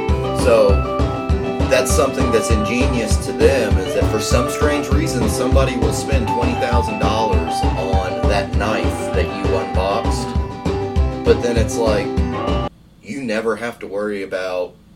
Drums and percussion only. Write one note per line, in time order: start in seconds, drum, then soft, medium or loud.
0.08 kick loud
0.08 snare soft
0.24 snare soft
0.39 kick loud
0.39 snare loud
0.39 hi-hat pedal medium
0.54 snare soft
0.69 kick loud
0.69 snare soft
0.84 snare soft
0.99 kick loud
0.99 snare loud
0.99 hi-hat pedal medium
1.15 snare soft
1.29 kick loud
1.29 snare soft
1.45 snare soft
1.60 kick medium
1.60 snare loud
1.60 hi-hat pedal medium
1.75 snare soft
1.90 kick loud
1.90 snare soft
2.05 snare soft
2.20 kick medium
2.20 snare loud
2.20 hi-hat pedal medium
2.35 snare soft
2.50 kick loud
2.50 snare soft
2.66 snare soft
2.81 kick medium
2.81 snare loud
2.81 hi-hat pedal medium
2.96 snare soft
3.04 snare soft
3.11 kick loud
3.11 snare soft
3.26 snare soft
3.41 kick medium
3.41 snare loud
3.41 hi-hat pedal medium
3.56 snare soft
3.71 kick loud
3.71 snare soft
3.87 snare soft
4.01 kick medium
4.01 snare loud
4.01 hi-hat pedal medium
4.17 snare soft
4.31 kick loud
4.31 snare soft
4.47 snare soft
4.61 kick medium
4.61 snare loud
4.61 hi-hat pedal medium
4.77 snare soft
4.91 kick loud
4.91 snare soft
5.07 snare soft
5.21 kick medium
5.21 snare loud
5.21 hi-hat pedal medium
5.37 snare soft
5.44 snare soft
5.51 kick loud
5.51 snare soft
5.67 snare soft
5.82 kick medium
5.82 snare loud
5.82 hi-hat pedal medium
5.97 snare soft
6.05 snare soft
6.12 kick loud
6.12 snare soft
6.27 snare soft
6.42 kick medium
6.42 snare loud
6.42 hi-hat pedal medium
6.58 snare soft
6.73 kick loud
6.73 snare soft
6.88 snare soft
7.03 kick loud
7.03 snare loud
7.03 hi-hat pedal medium
7.18 snare soft
7.33 kick loud
7.33 snare soft
7.49 snare soft
7.63 kick medium
7.63 snare loud
7.63 hi-hat pedal medium
7.78 snare soft
7.93 kick loud
7.93 snare soft
8.08 snare soft
8.23 kick medium
8.23 snare loud
8.23 hi-hat pedal medium
8.39 snare soft
8.54 kick loud
8.54 snare soft
8.69 snare soft
8.84 kick medium
8.84 snare loud
8.84 hi-hat pedal medium
8.99 snare soft
9.07 snare soft
9.14 kick loud
9.14 snare soft
9.29 snare soft
9.44 kick medium
9.44 snare loud
9.44 hi-hat pedal medium
9.60 snare soft
9.74 kick loud
9.74 snare soft
9.90 snare soft
10.05 kick medium
10.05 snare loud
10.05 hi-hat pedal medium
10.20 snare soft
10.35 kick loud
10.35 snare soft
10.50 snare soft
10.66 kick medium
10.66 snare loud
10.66 hi-hat pedal medium
10.81 snare soft
10.96 kick loud
10.96 snare soft
11.11 snare soft
11.26 kick medium
11.26 snare loud
11.26 hi-hat pedal medium
11.42 snare soft
11.49 snare soft
11.56 kick loud
11.56 snare soft
11.71 snare soft
11.86 kick medium
11.86 snare loud
11.86 hi-hat pedal medium
12.02 snare soft
12.17 kick loud
12.17 snare soft
12.33 snare soft
12.47 kick medium
12.47 snare loud
12.47 hi-hat pedal medium
12.63 snare soft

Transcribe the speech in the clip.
So that's something that's ingenious to them is that for some strange reason somebody will spend twenty thousand dollars on that knife that you unboxed, Mhm. but then it's like you never have to worry about